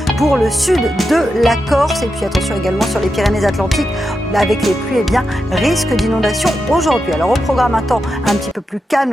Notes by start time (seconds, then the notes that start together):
Already playing: D#5
0.07 C#2 C#3 G#3 C#4 E4 G#4 C#5 E5 G#5 C#6 E6, floor tom
0.75 C#4 E4 F#4 F#5, floor tom
0.97 C#3 G#3 C#4 E4 G#4, snare
1.22 C#4 E4 G#4
1.43 C#2 G#3 C#4 E4 G#4 E5, floor tom
1.67 floor tom
1.89 G#3 E4 G#4 E5
2.13 C#4 E4 G#4
2.35 C#2 G#3 C#4 E4 G#4 C#5, kick
2.58 C#4 E4 G#4
2.80 C#3 G#3 C#4 E4 F#4 G#4, snare
3.03 floor tom
3.26 F#1 G#3 C#4 E4 G#4, kick
3.49 floor tom
3.71 G#1 G#2 C#3 F#3 G#3 C#4 D#4 F#4 G#4 C#5 D#5 F#5 D#6, kick, floor tom
4.39 F#3 C#4 D#4 G#4 C#5, floor tom
4.62 G#2 C#3 F#3 G#3 C#4 D#4 F#4 G#4 C#5, snare
4.85 F#3 C#4 D#4 G#4
5.07 G#1 F#3 C#4 D#4 G#4, kick, floor tom
5.32 floor tom
5.52 G#1 G#2 D#3 F#3 G#3 C4 D#4 F#4 G#4 C5 C6
5.57 D#4 D#5
5.75 F#3 C4 D#4 G#4
5.99 C2 F#3 C4 D#4 G#4, kick
6.21 F#3 D#4 G#4 D#5
6.44 G#2 D#3 F#3 G#3 C4 D#4 F#4 G#4 D#5, snare
6.67 floor tom
6.89 F#3 C#4 D#4 G#4 C#5
7.13 floor tom
7.34 C#2 C#3 G#3 B3 E4 G#4 C#5 E5 B5 C#6, floor tom
8.03 B3 E4 G#4, floor tom
8.25 C#3 G#3 B3 E4 G#4 C#5, snare
8.48 G#4